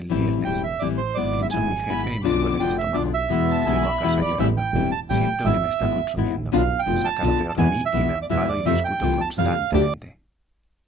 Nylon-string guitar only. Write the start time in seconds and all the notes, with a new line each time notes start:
0.10 E3 G3 C4 E4
0.45 E3 G3 C4 E4
0.82 E3 G3 C4 E4
1.17 G#3 B3 E4
1.53 G#3 B3 E4
1.89 G#3 B3 E4
2.23 B2 D3 B3 D4 F4
2.59 B2 D3 B3 D4 F4
2.94 B2 D3 B3 D4 F4
3.29 B2 E3 G#3 B3 E4
3.66 B2 E3 G#3 B3 E4
4.03 B2 E3 G#3 B3 E4
4.39 E3 G3 C4 E4
4.75 E3 G3 C4 E4
5.10 E3 G3 C4 E4
5.46 G#3 B3 E4
5.82 G#3 B3 E4
6.17 G#3 B3 E4
6.52 B2 D3 B3 D4 F4
6.86 B2 D3 B3 D4 F4
7.21 B2 D3 B3 D4 F4
7.57 B2 E3 G#3 B3 E4
7.93 B2 E3 G#3 B3 E4
8.30 B2 E3 G#3 B3 E4
8.66 C3 E3 A3 C4 F4
9.02 C3 E3 A3 C4 F4
9.38 C3 E3 A3 C4 F4
9.73 D3 A3 D4 G4